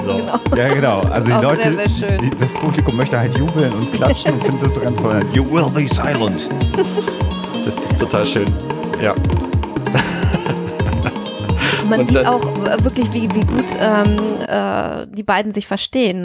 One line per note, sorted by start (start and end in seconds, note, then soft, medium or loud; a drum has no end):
0.10 0.20 A#3 loud
0.10 1.45 A#4 loud
0.10 closed hi-hat soft
0.16 closed hi-hat medium
0.23 closed hi-hat medium
0.28 closed hi-hat medium
0.33 0.40 D#4 medium
0.33 closed hi-hat medium
0.46 0.54 A#3 medium
0.46 kick loud
0.46 closed hi-hat soft
0.46 percussion blips medium
0.56 0.63 A#3 medium
0.56 cross-stick loud
0.63 closed hi-hat loud
0.69 closed hi-hat soft
0.69 percussion blips medium
0.79 0.87 A#3 loud
0.79 closed hi-hat medium
0.93 0.98 D#4 medium
0.93 cross-stick soft
0.93 closed hi-hat soft
0.95 closed hi-hat soft
0.98 cross-stick soft
0.98 closed hi-hat medium
1.03 1.07 C#4 medium
1.03 kick loud
1.03 closed hi-hat soft
1.07 cross-stick soft
1.07 closed hi-hat soft
1.13 cross-stick medium
1.13 closed hi-hat soft
1.16 1.24 C#4 medium
1.16 closed hi-hat soft
1.16 percussion blips medium
1.26 1.30 A#3 loud
1.26 closed hi-hat soft
1.26 percussion blips medium
1.39 1.45 A#3 loud
1.39 closed hi-hat soft
1.39 percussion blips medium
1.49 1.56 F4 loud
1.49 cross-stick loud
1.49 closed hi-hat medium
1.56 cross-stick medium
1.62 cross-stick medium
1.67 cross-stick medium
1.73 1.77 A#4 medium
1.73 closed hi-hat medium
1.86 1.94 A#3 medium
1.86 kick loud
1.86 closed hi-hat soft
1.86 percussion blips medium
1.96 2.07 F3 loud
1.96 14.46 D#4 medium
1.96 14.46 D#5 medium
1.96 closed hi-hat loud
2.09 kick loud
2.19 2.26 F4 loud
2.19 closed hi-hat medium
2.19 percussion blips medium
2.32 2.40 F3 medium
2.32 percussion blips medium
2.42 2.49 F3 medium
2.42 2.86 G4 medium
2.42 cross-stick loud
2.42 closed hi-hat medium
2.55 closed hi-hat soft
2.55 percussion blips medium
2.58 percussion blips medium
2.60 percussion blips medium
2.63 closed hi-hat medium
2.63 percussion blips soft
2.66 2.73 F3 loud
2.66 percussion blips soft
2.69 percussion blips soft
2.72 percussion blips soft
2.75 kick loud
2.75 cross-stick medium
2.75 closed hi-hat soft
2.75 percussion blips soft
2.89 2.93 G#3 medium
2.89 3.35 A#4 loud
2.89 closed hi-hat loud
3.02 3.10 G#3 medium
3.02 cross-stick medium
3.02 closed hi-hat soft
3.02 percussion blips medium
3.12 closed hi-hat soft
3.25 3.31 C3 loud
3.25 closed hi-hat soft
3.35 3.58 C5 loud
3.35 kick loud
3.35 cross-stick loud
3.35 closed hi-hat loud
3.48 3.54 F3 medium
3.48 closed hi-hat soft
3.48 percussion blips medium
3.58 3.69 F3 loud
3.58 3.82 C#5 loud
3.58 closed hi-hat medium
3.72 closed hi-hat soft
3.72 percussion blips medium
3.82 3.89 C#4 loud
3.82 3.99 C5 loud
3.82 closed hi-hat loud
3.95 4.03 C#3 medium
3.95 closed hi-hat soft
4.00 4.05 C5 medium
4.05 4.29 A#4 loud
4.05 kick loud
4.05 closed hi-hat medium
4.05 percussion blips medium
4.18 closed hi-hat soft
4.28 4.36 C#3 loud
4.28 5.18 G#4 medium
4.28 cross-stick loud
4.28 closed hi-hat medium
4.41 4.47 G3 medium
4.41 closed hi-hat soft
4.41 percussion blips medium
4.52 4.56 F3 medium
4.52 closed hi-hat medium
4.65 4.73 F3 medium
4.65 kick loud
4.65 cross-stick medium
4.65 closed hi-hat soft
4.75 closed hi-hat medium
4.88 4.94 G#2 loud
4.88 closed hi-hat soft
4.98 5.09 F3 loud
4.98 closed hi-hat soft
4.98 percussion blips medium
5.05 closed hi-hat soft
5.11 5.17 C#3 medium
5.11 percussion blips medium
5.21 5.32 C#3 loud
5.21 cross-stick loud
5.21 closed hi-hat loud
5.34 kick loud
5.34 closed hi-hat soft
5.45 5.52 C#4 loud
5.58 5.66 C#3 medium
5.58 closed hi-hat soft
5.58 percussion blips medium
5.68 5.75 F#3 medium
5.68 closed hi-hat loud
5.91 5.98 F#3 loud
5.91 kick loud
5.91 percussion blips medium
5.98 closed hi-hat medium
6.04 6.10 C4 medium
6.04 closed hi-hat soft
6.04 percussion blips medium
6.14 6.19 A#3 medium
6.14 6.62 F#4 medium
6.14 cross-stick loud
6.14 closed hi-hat medium
6.27 6.36 A#3 medium
6.27 closed hi-hat soft
6.27 percussion blips medium
6.38 closed hi-hat medium
6.51 6.56 C#3 loud
6.51 cross-stick medium
6.51 closed hi-hat soft
6.61 6.72 A#3 loud
6.61 7.07 A#4 loud
6.61 kick loud
6.61 closed hi-hat medium
6.74 6.80 F#3 medium
6.74 cross-stick medium
6.74 closed hi-hat soft
6.74 percussion blips medium
6.84 6.95 F#3 loud
6.84 closed hi-hat soft
6.97 closed hi-hat soft
7.07 7.15 F#4 loud
7.07 7.29 C5 loud
7.07 cross-stick loud
7.07 closed hi-hat loud
7.20 7.29 F#3 medium
7.20 kick loud
7.20 closed hi-hat soft
7.20 percussion blips medium
7.31 7.38 F#3 medium
7.31 7.54 C#5 loud
7.31 closed hi-hat medium
7.44 closed hi-hat soft
7.44 percussion blips soft
7.54 7.61 A#3 loud
7.54 8.24 C5 loud
7.54 closed hi-hat medium
7.67 7.73 D#4 medium
7.67 closed hi-hat soft
7.77 7.81 C#4 medium
7.77 closed hi-hat medium
7.77 percussion blips medium
7.90 7.99 C#4 medium
7.90 kick loud
7.90 closed hi-hat soft
7.90 percussion blips soft
8.00 cross-stick loud
8.00 closed hi-hat medium
8.14 8.19 F3 loud
8.14 percussion blips medium
8.24 8.34 C#4 loud
8.24 9.13 A#4 medium
8.24 closed hi-hat medium
8.37 8.42 A#3 medium
8.37 cross-stick medium
8.37 closed hi-hat soft
8.39 closed hi-hat soft
8.42 closed hi-hat soft
8.44 8.58 A#3 loud
8.44 closed hi-hat soft
8.47 kick loud
8.47 closed hi-hat medium
8.53 closed hi-hat soft
8.57 closed hi-hat soft
8.60 closed hi-hat soft
8.70 8.81 A#3 medium
8.70 cross-stick medium
8.70 closed hi-hat soft
8.70 percussion blips medium
8.75 closed hi-hat soft
8.78 closed hi-hat soft
8.83 8.89 F3 medium
8.83 closed hi-hat soft
8.83 percussion blips soft
8.86 closed hi-hat soft
8.90 cross-stick loud
8.90 closed hi-hat soft
8.93 8.98 A#4 medium
8.93 closed hi-hat medium
9.06 closed hi-hat soft
9.17 9.24 C#4 loud
9.17 kick medium
9.17 closed hi-hat medium
9.24 kick medium
9.30 9.38 F4 loud
9.30 kick medium
9.30 closed hi-hat soft
9.30 percussion blips soft
9.37 9.47 C4 medium
9.37 closed hi-hat medium
9.37 percussion blips soft
9.44 percussion blips soft
9.53 9.61 G#3 medium
9.53 kick loud
9.53 closed hi-hat soft
9.63 closed hi-hat medium
9.63 percussion blips medium
9.76 9.82 C3 loud
9.76 closed hi-hat soft
9.76 percussion blips medium
9.86 9.97 G#3 loud
9.86 10.30 G4 medium
9.86 cross-stick loud
9.86 closed hi-hat medium
10.00 10.05 F3 medium
10.00 closed hi-hat soft
10.00 percussion blips medium
10.10 10.20 F3 loud
10.10 closed hi-hat medium
10.23 kick loud
10.23 cross-stick medium
10.23 closed hi-hat soft
10.33 10.40 F4 loud
10.33 10.79 A#4 loud
10.33 closed hi-hat medium
10.46 10.54 F3 medium
10.46 cross-stick medium
10.46 closed hi-hat soft
10.46 percussion blips medium
10.56 10.63 F3 medium
10.56 closed hi-hat soft
10.69 closed hi-hat soft
10.79 10.87 F3 loud
10.79 11.01 C5 loud
10.79 kick loud
10.79 cross-stick loud
10.79 closed hi-hat medium
10.86 kick medium
10.92 10.98 A#3 medium
10.92 kick medium
10.92 closed hi-hat soft
10.92 percussion blips medium
10.98 kick medium
11.03 11.10 C4 medium
11.03 11.26 C#5 loud
11.03 closed hi-hat medium
11.16 11.24 G#3 medium
11.16 closed hi-hat soft
11.16 percussion blips medium
11.18 closed hi-hat soft
11.20 closed hi-hat soft
11.22 closed hi-hat soft
11.24 11.49 C5 loud
11.24 closed hi-hat soft
11.26 closed hi-hat medium
11.39 11.45 G#2 loud
11.39 closed hi-hat soft
11.49 11.60 F3 loud
11.49 11.55 A#4 loud
11.49 kick loud
11.49 closed hi-hat medium
11.49 percussion blips medium
11.62 11.68 C#3 medium
11.62 closed hi-hat soft
11.72 11.83 C#3 loud
11.72 12.62 G#4 medium
11.72 cross-stick loud
11.72 closed hi-hat medium
11.79 percussion blips medium
11.86 closed hi-hat soft
11.96 12.03 C#4 loud
11.96 closed hi-hat medium
12.09 12.17 C#3 medium
12.09 kick loud
12.09 cross-stick medium
12.09 closed hi-hat soft
12.19 12.26 C#3 medium
12.19 closed hi-hat medium
12.32 cross-stick medium
12.32 closed hi-hat soft
12.42 12.49 C#3 loud
12.42 closed hi-hat soft
12.42 percussion blips medium
12.55 12.61 G3 medium
12.55 closed hi-hat soft
12.55 percussion blips medium
12.66 12.73 G#3 medium
12.66 cross-stick loud
12.66 closed hi-hat medium
12.79 12.87 F3 medium
12.79 kick loud
12.79 closed hi-hat soft
12.89 closed hi-hat medium
13.02 13.08 G#2 loud
13.02 closed hi-hat soft
13.02 percussion blips medium
13.12 13.23 A#3 loud
13.12 closed hi-hat medium
13.25 13.31 F#3 medium
13.25 closed hi-hat soft
13.30 percussion blips medium
13.35 13.46 F#3 loud
13.35 closed hi-hat medium
13.42 kick loud
13.48 closed hi-hat soft
13.48 percussion blips soft
13.50 percussion blips soft
13.53 percussion blips medium
13.55 percussion blips medium
13.57 14.07 F#4 medium
13.57 13.66 F#4 loud
13.57 cross-stick loud
13.57 closed hi-hat medium
13.57 percussion blips medium
13.72 13.80 F#3 medium
13.72 closed hi-hat soft
13.72 percussion blips medium
13.82 13.89 F#3 medium
13.82 closed hi-hat medium
13.95 cross-stick medium
13.95 closed hi-hat soft
13.98 closed hi-hat soft
14.00 closed hi-hat soft
14.03 14.12 F#3 loud
14.03 closed hi-hat soft
14.05 14.46 A#4 loud
14.05 kick loud
14.05 closed hi-hat medium
14.18 14.24 C4 medium
14.18 cross-stick medium
14.18 closed hi-hat soft
14.18 percussion blips medium
14.28 14.35 C#4 medium
14.28 closed hi-hat soft
14.41 14.46 A#3 medium
14.41 closed hi-hat soft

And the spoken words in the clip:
So. Genau. Ja, genau. Also die Leute, sehr, sehr die, die, das Publikum möchte halt jubeln und klatschen und findet das so ganz toll. You will be silent. Das ist total schön. Ja. ja. Man und sieht auch äh, wirklich, wie, wie gut ähm, äh, die beiden sich verstehen,